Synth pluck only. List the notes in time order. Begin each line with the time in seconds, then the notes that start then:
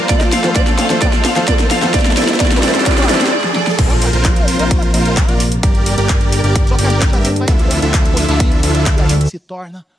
0.09 D5
0.32 F5
0.55 D5
0.78 F5
1.02 D5
1.25 F5
1.48 D5
1.71 F5
1.94 D5
2.17 D5
2.40 D5
2.63 D5
2.86 D5
3.09 D5
3.32 D5
3.55 D5